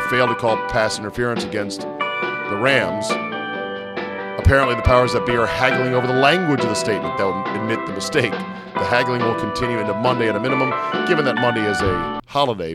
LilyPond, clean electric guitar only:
\new Staff \with { instrumentName = "Clean electric guitar" } { \time 4/4 \key g \major \tempo 4 = 138 r1 | r1 | r4 e'8 g'8 b'8 e''8 d''8. r16 | r1 |
r4 \tuplet 3/2 { r4 e''8 d''8 e''8 d''8 } c''8. r16 | r1 | r1 | }